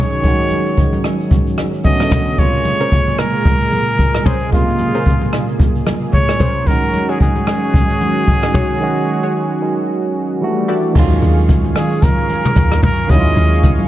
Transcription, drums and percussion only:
0.12 shaker
0.24 kick, shaker
0.39 shaker
0.50 high conga, shaker
0.67 shaker
0.77 kick, low conga, shaker
0.93 high conga, shaker
1.04 cross-stick, shaker
1.20 shaker
1.31 kick, low conga, shaker
1.47 shaker
1.58 cross-stick, high conga, shaker
1.73 shaker
1.84 kick, high conga, low conga, shaker
2.00 cross-stick, high conga, shaker
2.11 kick, cross-stick, mid tom, high conga, shaker
2.26 shaker
2.38 kick, shaker
2.54 shaker
2.64 high conga, shaker
2.81 shaker
2.92 kick, low conga, shaker
3.07 high conga, shaker
3.19 cross-stick, shaker
3.34 shaker
3.45 kick, low conga, shaker
3.61 shaker
3.72 high conga, shaker
3.88 shaker
3.98 kick, high conga, low conga, shaker
4.14 cross-stick, shaker
4.25 kick, mid tom, high conga, shaker
4.41 shaker
4.52 kick, shaker
4.68 shaker
4.78 high conga, shaker
4.95 shaker
5.06 kick, low conga, shaker
5.21 high conga, shaker
5.33 cross-stick, shaker
5.49 shaker
5.59 kick, low conga, shaker
5.76 shaker
5.87 cross-stick, high conga, shaker
6.13 kick, high conga, low conga, shaker
6.28 cross-stick, shaker
6.39 kick, mid tom, high conga, shaker
6.55 shaker
6.67 kick, shaker
6.82 shaker
6.93 high conga, shaker
7.10 shaker
7.20 kick, low conga, shaker
7.36 high conga, shaker
7.47 cross-stick, shaker
7.63 shaker
7.74 kick, low conga, shaker
7.90 shaker
8.01 high conga, shaker
8.16 shaker
8.27 kick, high conga, low conga, shaker
8.43 cross-stick, shaker
8.54 kick, mid tom, high conga, shaker
8.69 shaker
10.95 kick, crash, low conga
11.11 shaker
11.21 open hi-hat, high conga, shaker
11.38 shaker
11.49 kick, hi-hat pedal, low conga, shaker
11.64 high conga, shaker
11.76 cross-stick, open hi-hat, shaker
11.92 shaker
12.02 kick, hi-hat pedal, low conga, shaker
12.18 shaker
12.29 open hi-hat, high conga, shaker
12.45 mid tom, shaker
12.55 kick, hi-hat pedal, high conga, low conga, shaker
12.71 cross-stick, high conga, shaker
12.82 kick, mid tom, open hi-hat, high conga, shaker
12.98 shaker
13.10 kick, hi-hat pedal, low conga, shaker
13.25 shaker
13.36 open hi-hat, high conga, shaker
13.52 shaker
13.63 kick, hi-hat pedal, low conga, shaker
13.79 high conga, shaker

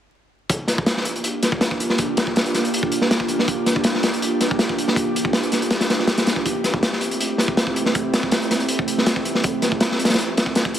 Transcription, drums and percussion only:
0.50 kick, closed hi-hat
0.67 snare, closed hi-hat
0.78 kick
0.86 snare, closed hi-hat
0.97 snare
1.05 closed hi-hat
1.16 closed hi-hat
1.24 closed hi-hat
1.43 snare, closed hi-hat
1.52 kick
1.61 snare, closed hi-hat
1.71 kick
1.80 closed hi-hat
1.90 snare
1.98 kick, closed hi-hat
2.17 snare, closed hi-hat
2.27 kick
2.36 snare, closed hi-hat
2.46 closed hi-hat
2.54 snare, closed hi-hat
2.65 closed hi-hat
2.74 closed hi-hat
2.83 kick
2.92 closed hi-hat
3.01 snare
3.11 snare, closed hi-hat
3.20 kick
3.28 closed hi-hat
3.39 snare
3.48 kick, closed hi-hat
3.66 snare, closed hi-hat
3.76 kick
3.84 snare, closed hi-hat
3.95 snare
4.03 snare, closed hi-hat
4.14 closed hi-hat
4.22 closed hi-hat
4.41 snare, closed hi-hat
4.51 kick
4.59 snare, closed hi-hat
4.69 kick
4.78 closed hi-hat
4.88 snare
4.96 kick, closed hi-hat
5.16 closed hi-hat
5.25 kick
5.33 snare, closed hi-hat
5.43 closed hi-hat
5.52 snare, closed hi-hat
5.62 closed hi-hat
5.71 snare, closed hi-hat
5.81 snare, closed hi-hat
5.90 snare, closed hi-hat
5.99 snare
6.07 snare, closed hi-hat
6.18 snare, closed hi-hat
6.27 snare, closed hi-hat
6.36 kick
6.46 kick, closed hi-hat
6.64 snare, closed hi-hat
6.74 kick
6.83 snare, closed hi-hat
6.93 snare
7.01 closed hi-hat
7.11 closed hi-hat
7.21 closed hi-hat
7.38 snare, closed hi-hat
7.48 kick
7.57 snare, closed hi-hat
7.67 kick
7.76 closed hi-hat
7.86 snare
7.95 kick, closed hi-hat
8.14 snare, closed hi-hat
8.23 kick
8.31 snare, closed hi-hat
8.42 closed hi-hat
8.51 snare, closed hi-hat
8.60 closed hi-hat
8.69 closed hi-hat
8.79 kick
8.88 closed hi-hat
8.98 snare
9.06 snare, closed hi-hat
9.16 kick
9.25 closed hi-hat
9.35 snare
9.44 kick, closed hi-hat
9.62 snare, closed hi-hat
9.72 kick
9.80 snare, closed hi-hat
9.92 snare
9.99 closed hi-hat
10.05 snare, closed hi-hat
10.10 snare, closed hi-hat
10.14 snare, closed hi-hat
10.18 closed hi-hat
10.37 snare, closed hi-hat
10.46 kick
10.55 snare, closed hi-hat
10.65 kick
10.74 closed hi-hat

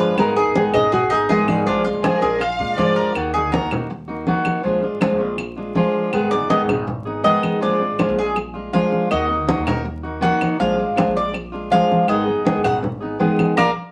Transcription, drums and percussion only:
0.18 high conga, claves
0.37 high conga
0.55 high conga
0.74 high conga, low conga, claves
0.93 high conga, low conga
1.12 high conga
1.29 high conga
1.48 high conga, claves
1.66 high conga
1.85 high conga
2.04 high conga, claves
2.23 high conga
2.41 high conga, claves
2.60 high conga
2.79 high conga
3.15 high conga, claves
3.35 high conga
3.54 high conga
3.71 high conga, low conga, claves
3.91 high conga
4.09 high conga
4.27 high conga
4.45 high conga, claves
4.64 high conga
4.83 high conga
5.01 high conga, claves
5.20 high conga
5.38 high conga, claves
5.57 high conga
5.75 high conga
6.13 high conga, claves
6.32 high conga
6.50 high conga
6.69 high conga, low conga, claves
6.88 high conga, low conga
7.06 high conga
7.25 high conga
7.43 high conga, claves
7.62 high conga
7.81 high conga
7.99 high conga, claves
8.18 high conga
8.36 high conga, claves
8.55 high conga
8.74 high conga
8.92 high conga
9.11 high conga, claves
9.30 high conga
9.49 high conga
9.67 high conga, low conga, claves
9.86 high conga
10.05 high conga
10.23 high conga
10.41 high conga, claves
10.61 high conga
10.80 high conga
10.97 high conga, claves
11.17 high conga
11.34 high conga, claves
11.54 high conga
11.73 high conga
11.92 high conga
12.08 high conga, claves
12.28 high conga
12.47 high conga
12.64 high conga, low conga, claves
12.84 high conga, low conga
13.02 high conga
13.21 high conga
13.39 high conga, claves
13.58 high conga, claves

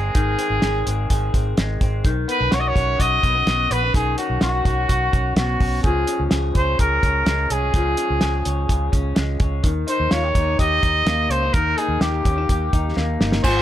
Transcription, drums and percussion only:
0.15 kick, closed hi-hat
0.39 closed hi-hat
0.62 snare, closed hi-hat
0.87 closed hi-hat
1.10 kick, closed hi-hat
1.34 kick, closed hi-hat
1.57 snare, closed hi-hat
1.81 kick, closed hi-hat
2.04 kick, closed hi-hat
2.29 closed hi-hat
2.52 snare, closed hi-hat
2.76 kick, closed hi-hat
3.00 kick, closed hi-hat
3.23 kick, closed hi-hat
3.47 snare, closed hi-hat
3.71 closed hi-hat
3.94 kick, closed hi-hat
4.18 closed hi-hat
4.41 snare, closed hi-hat
4.65 kick, closed hi-hat
4.89 kick, closed hi-hat
5.13 kick, closed hi-hat
5.36 snare, closed hi-hat
5.60 kick, open hi-hat
5.84 kick, closed hi-hat
6.07 closed hi-hat
6.31 snare, closed hi-hat
6.55 kick, closed hi-hat
6.79 kick, closed hi-hat
7.03 kick, closed hi-hat
7.26 snare, closed hi-hat
7.50 closed hi-hat
7.74 kick, closed hi-hat
7.97 closed hi-hat
8.21 snare, closed hi-hat
8.45 closed hi-hat
8.69 kick, closed hi-hat
8.93 kick, closed hi-hat
9.16 snare, closed hi-hat
9.40 kick, closed hi-hat
9.64 kick, closed hi-hat
9.88 closed hi-hat
10.11 snare, closed hi-hat
10.35 kick, closed hi-hat
10.59 kick, closed hi-hat
10.83 kick, closed hi-hat
11.06 snare, closed hi-hat
11.31 closed hi-hat
11.54 kick, closed hi-hat
11.78 closed hi-hat
12.01 snare, closed hi-hat
12.25 kick, closed hi-hat
12.49 kick, closed hi-hat
12.73 kick, closed hi-hat
12.97 snare
13.21 snare
13.32 snare
13.44 kick, crash, tambourine

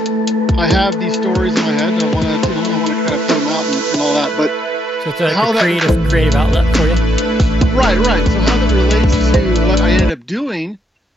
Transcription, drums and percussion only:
0.06 closed hi-hat
0.27 closed hi-hat
0.49 kick, closed hi-hat
0.70 kick, closed hi-hat
0.92 closed hi-hat
1.14 closed hi-hat
1.35 kick, closed hi-hat
1.57 snare, closed hi-hat
1.79 closed hi-hat
2.00 closed hi-hat
2.13 kick
2.22 kick, closed hi-hat
2.43 kick, closed hi-hat
2.65 closed hi-hat
2.86 closed hi-hat
3.08 kick, closed hi-hat
3.30 snare, closed hi-hat
3.51 closed hi-hat
3.73 closed hi-hat
3.94 kick, closed hi-hat
5.58 clap
5.80 clap
5.89 kick, closed hi-hat
6.10 closed hi-hat
6.32 closed hi-hat
6.53 kick, closed hi-hat
6.75 snare, closed hi-hat
6.97 closed hi-hat
7.18 closed hi-hat
7.40 kick, open hi-hat
7.61 kick, closed hi-hat
7.83 snare, closed hi-hat
8.05 closed hi-hat
8.26 kick, closed hi-hat
8.48 snare, closed hi-hat
8.69 closed hi-hat
8.91 closed hi-hat
9.04 kick
9.12 kick, open hi-hat
9.34 kick, closed hi-hat
9.56 closed hi-hat
9.77 closed hi-hat
9.99 kick, closed hi-hat

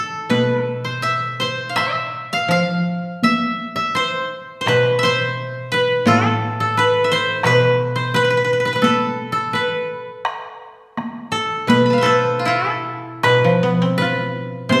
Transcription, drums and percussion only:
0.31 taiko high
1.76 taiko rim
3.23 taiko high
4.67 taiko rim
6.06 taiko high
7.44 taiko rim
8.83 taiko high
10.25 taiko rim
10.97 taiko rim, taiko high
11.69 taiko high
13.24 taiko rim
14.72 taiko high

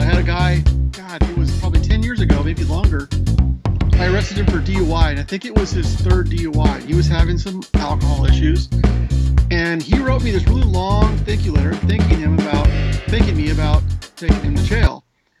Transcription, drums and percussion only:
0.00 closed hi-hat
0.13 kick, snare
0.39 open hi-hat
0.55 closed hi-hat
0.66 kick, closed hi-hat
0.93 closed hi-hat
1.09 closed hi-hat
1.21 kick, snare
1.47 open hi-hat
1.63 closed hi-hat
1.75 kick, closed hi-hat
1.90 kick
2.02 closed hi-hat
2.18 closed hi-hat
2.30 kick, snare
2.57 open hi-hat
2.72 closed hi-hat
2.84 kick, closed hi-hat
3.00 closed hi-hat
3.11 closed hi-hat
3.27 closed hi-hat
3.38 kick, high tom
3.65 mid tom
3.81 floor tom
3.93 kick, crash
4.21 closed hi-hat
4.36 closed hi-hat
4.48 kick, snare
4.74 open hi-hat
4.90 closed hi-hat
5.01 kick, closed hi-hat
5.17 closed hi-hat
5.28 closed hi-hat
5.43 closed hi-hat
5.56 kick, snare
5.71 closed hi-hat
5.83 open hi-hat
5.98 closed hi-hat
6.10 kick, closed hi-hat
6.26 closed hi-hat
6.37 closed hi-hat
6.53 closed hi-hat
6.65 kick, snare
6.80 closed hi-hat
6.92 open hi-hat
7.07 closed hi-hat
7.19 kick, closed hi-hat
7.47 closed hi-hat
7.62 closed hi-hat
7.74 kick, snare
7.89 closed hi-hat
8.01 open hi-hat
8.16 closed hi-hat
8.28 kick, closed hi-hat
8.55 closed hi-hat
8.72 closed hi-hat
8.84 kick, snare
9.10 open hi-hat
9.26 closed hi-hat
9.38 kick, closed hi-hat
9.65 closed hi-hat
9.80 closed hi-hat
9.92 kick, snare
10.07 closed hi-hat
10.19 open hi-hat
10.34 closed hi-hat
10.47 kick, closed hi-hat
10.62 kick, closed hi-hat
10.74 closed hi-hat
10.90 closed hi-hat
11.02 kick, snare
11.17 closed hi-hat
11.28 open hi-hat
11.43 closed hi-hat
11.56 kick, snare
11.72 snare
11.99 snare
12.10 kick, snare
12.38 snare
12.53 snare
12.65 kick, crash
12.92 closed hi-hat
13.08 closed hi-hat
13.20 kick, snare
13.35 closed hi-hat
13.46 open hi-hat
13.62 snare, closed hi-hat
13.74 kick, closed hi-hat
13.90 closed hi-hat
14.02 closed hi-hat
14.17 closed hi-hat
14.29 kick, snare
14.56 open hi-hat
14.71 closed hi-hat
14.83 kick, closed hi-hat

